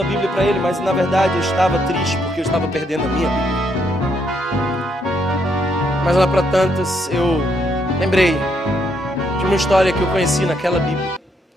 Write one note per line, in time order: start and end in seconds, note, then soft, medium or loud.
0.00 0.11 F4 medium
0.00 0.13 G#4 medium
0.00 0.13 B4 medium
0.00 0.12 F5 loud
0.13 0.61 B3 medium
0.13 0.87 F4 medium
0.13 0.87 G#4 medium
0.13 0.61 B4 medium
0.38 0.60 G#1 loud
0.38 0.60 G#1 medium
0.38 0.60 G#2 medium
0.38 0.60 C#3 medium
0.38 0.60 G#3 medium
0.38 0.60 B3 medium
0.38 0.60 C#4 medium
0.38 0.60 F4 medium
0.71 0.77 D#2 medium
0.77 0.83 E2 medium
0.84 0.90 F2 medium
0.88 1.63 F#1 loud
0.88 1.63 F#2 medium
0.88 1.62 C#3 medium
0.88 1.63 F#3 medium
0.88 1.63 A#3 medium
0.88 1.64 A#3 medium
0.88 1.63 C#4 medium
0.88 1.01 C#4 medium
0.88 1.63 F#4 medium
0.88 1.90 F#4 medium
0.88 1.15 A#4 medium
0.88 1.02 C#5 loud
0.92 1.65 F#4 medium
1.15 1.63 E4 medium
1.15 1.90 A#4 medium
1.15 1.90 C#5 medium
1.15 1.64 E5 loud
1.67 1.89 C#2 loud
1.67 1.89 C#2 medium
1.67 1.89 C#3 medium
1.67 1.89 F#3 medium
1.67 1.89 A#3 medium
1.67 1.88 C#4 medium
1.67 1.89 F#4 medium
1.67 1.92 F#4 medium
1.67 1.95 F#5 medium
1.92 2.15 F#1 loud
1.92 2.15 F#2 medium
1.92 2.15 E3 medium
1.92 2.15 F#3 medium
1.92 2.15 A3 medium
1.92 2.14 D4 medium
1.92 2.15 D4 medium
1.92 2.14 E4 medium
1.92 2.14 F#4 loud
1.92 2.15 F#4 medium
1.92 2.18 A4 medium
1.92 2.20 D5 medium
1.92 2.46 E5 medium
1.96 2.18 A5 loud
2.21 2.32 D4 medium
2.21 2.32 D5 medium
2.44 2.67 F#1 loud
2.44 2.67 F#2 loud
2.44 2.66 E3 medium
2.44 2.67 F#3 medium
2.44 2.66 A3 medium
2.44 2.66 D4 medium
2.44 2.67 D4 medium
2.44 2.66 E4 medium
2.44 2.58 E4 medium
2.44 2.66 F#4 medium
2.44 2.67 F#4 medium
2.44 2.58 E5 loud
2.60 2.65 F#4 medium
2.60 2.65 F#5 medium
2.72 2.84 G4 medium
2.72 2.85 G5 loud
2.95 3.70 B1 loud
2.95 3.70 B2 medium
2.95 3.69 F#3 medium
2.95 3.70 A3 medium
2.95 3.69 B3 medium
2.95 3.70 B3 medium
2.95 3.70 F#4 medium
2.95 3.71 F#4 medium
2.95 3.70 A4 loud
2.95 3.04 A4 medium
2.95 3.97 D#5 medium
2.95 3.10 F#5 medium
2.99 3.04 A5 loud
3.11 3.16 F#4 medium
3.11 3.17 F#5 medium
3.23 3.72 E4 medium
3.23 3.96 A4 medium
3.23 3.71 E5 loud
3.74 3.96 F#1 medium
3.74 3.96 F#1 loud
3.74 3.96 F#2 medium
3.74 3.96 D#3 medium
3.74 3.95 A3 medium
3.74 3.95 B3 medium
3.74 3.96 B3 medium
3.74 3.98 B3 medium
3.74 3.96 D#4 medium
3.74 3.96 F#4 medium
3.74 3.96 A4 medium
3.74 3.99 B4 medium
4.00 4.21 C#2 loud
4.00 4.22 C#2 medium
4.00 4.22 C#3 medium
4.00 4.21 G#3 medium
4.00 4.21 B3 medium
4.00 4.22 B3 medium
4.00 4.21 C#4 medium
4.00 4.12 C#4 medium
4.00 4.21 F4 medium
4.00 4.99 F4 medium
4.00 4.22 F4 medium
4.00 4.25 G#4 medium
4.00 4.14 C#5 medium
4.14 4.19 D#4 medium
4.14 4.20 D#5 medium
4.26 4.74 F4 medium
4.26 5.00 G#4 medium
4.26 4.99 B4 medium
4.26 4.74 F5 medium
4.51 4.73 G#1 loud
4.51 4.73 G#1 medium
4.51 4.73 G#2 medium
4.51 4.73 C#3 medium
4.51 4.73 G#3 medium
4.51 4.73 B3 medium
4.51 4.73 C#4 medium
4.51 4.73 F4 medium
5.01 5.77 F#1 loud
5.01 5.77 F#2 medium
5.01 5.76 A#2 medium
5.01 5.77 F#3 medium
5.01 5.77 A#3 medium
5.01 5.27 C#4 medium
5.01 5.77 F#4 medium
5.01 5.42 F#4 medium
5.01 5.43 A#4 medium
5.01 5.28 C#5 loud
5.06 5.78 F#4 medium
5.29 5.36 D4 medium
5.29 5.35 D5 loud
5.37 5.43 E4 medium
5.37 5.43 E5 medium
5.43 6.03 D4 medium
5.43 6.07 F#4 medium
5.43 6.07 A#4 medium
5.43 6.02 D5 loud
5.80 6.54 C#2 medium
5.80 6.55 C#2 loud
5.80 6.54 C#3 medium
5.80 6.54 F#3 medium
5.80 6.54 A#3 medium
5.80 6.55 A#3 medium
5.80 6.54 C#4 medium
5.80 6.54 F#4 medium
5.80 6.55 F#4 medium
6.07 6.81 C#4 medium
6.07 7.07 F#4 medium
6.07 7.07 A#4 medium
6.07 6.81 C#5 medium
6.58 6.80 F#1 medium
6.58 6.80 F#2 medium
6.58 6.80 C#3 medium
6.58 6.80 F#3 medium
6.58 6.80 A#3 medium
6.58 6.80 C#4 medium
6.58 6.80 F#4 medium
6.58 6.81 F#4 medium
7.09 7.84 B1 loud
7.09 7.84 B1 medium
7.09 7.85 B2 medium
7.09 7.83 C#3 medium
7.09 7.84 F#3 medium
7.09 7.84 B3 medium
7.09 7.19 B3 medium
7.09 7.85 B3 medium
7.09 7.84 C#4 medium
7.09 7.84 F#4 medium
7.09 7.36 F#4 medium
7.09 7.21 B4 medium
7.13 7.86 F#4 medium
7.28 7.35 D4 medium
7.28 7.36 D5 medium
7.36 7.84 C#4 medium
7.36 8.10 F#4 medium
7.36 7.85 C#5 loud
7.88 8.09 F#1 loud
7.88 8.10 F#1 medium
7.88 8.10 F#2 medium
7.88 8.10 C#3 medium
7.88 8.10 F#3 medium
7.88 8.09 B3 medium
7.88 8.10 B3 medium
7.88 8.10 C#4 medium
7.88 8.12 D4 medium
7.88 8.10 F#4 medium
7.88 8.12 D5 medium
8.13 8.35 C#2 loud
8.13 8.35 C#2 medium
8.13 8.35 C#3 medium
8.13 8.35 E3 medium
8.13 8.35 G#3 medium
8.13 8.36 G#3 medium
8.13 8.35 C#4 medium
8.13 8.25 E4 medium
8.13 8.35 E4 medium
8.13 8.39 G#4 medium
8.13 9.14 C#5 medium
8.13 8.26 E5 loud
8.40 8.88 G#3 medium
8.40 9.13 C#4 medium
8.40 9.13 E4 medium
8.40 8.88 G#4 medium
8.64 8.87 G#1 loud
8.64 8.87 G#1 medium
8.64 8.87 G#2 medium
8.64 8.87 C#3 medium
8.64 8.87 E3 medium
8.64 8.86 G#3 medium
8.64 8.87 G#3 medium
8.64 8.87 C#4 medium
8.64 8.87 E4 medium
8.91 9.17 B1 medium
8.97 9.04 A#1 soft
9.04 9.11 B1 medium
9.10 9.17 C2 medium
9.16 9.90 C#2 medium
9.16 9.91 C#2 loud
9.16 9.90 A#2 medium
9.16 9.90 F#3 medium
9.16 9.90 A#3 medium
9.16 9.91 A#3 medium
9.16 9.28 C#4 medium
9.16 9.90 F#4 loud
9.16 9.91 F#4 medium
9.16 9.43 F#4 medium
9.16 9.42 A#4 medium
9.16 9.29 C#5 medium
9.42 9.90 D4 medium
9.42 10.17 F#4 medium
9.42 10.16 A#4 medium
9.42 9.91 D5 loud
9.93 10.16 C#2 loud
9.93 10.16 C#2 medium
9.93 10.16 C#3 medium
9.93 10.16 F#3 medium
9.93 10.16 A#3 medium
9.93 10.16 C#4 medium
9.93 10.17 E4 medium
9.93 10.16 F#4 medium
9.93 10.21 E5 medium
10.18 10.42 D2 loud
10.18 10.42 D2 medium
10.18 10.42 D3 medium
10.18 10.42 F#3 medium
10.18 10.42 B3 medium
10.18 10.42 D4 medium
10.18 10.43 F#4 medium
10.18 10.42 F#4 medium
10.18 11.17 B4 medium
10.18 10.44 D5 medium
10.18 10.44 F#5 medium
10.44 10.56 D4 medium
10.44 10.57 D5 medium
10.69 10.93 D2 loud
10.69 10.93 D2 medium
10.69 10.94 D3 medium
10.69 10.93 F#3 medium
10.69 10.93 B3 medium
10.69 10.93 D4 medium
10.69 10.82 E4 medium
10.69 10.93 F#4 medium
10.69 10.83 E5 medium
10.73 10.94 B3 medium
10.73 10.94 F#4 medium
10.81 10.88 F#4 medium
10.81 10.89 F#5 medium
10.95 11.17 G4 medium
10.95 11.17 G5 loud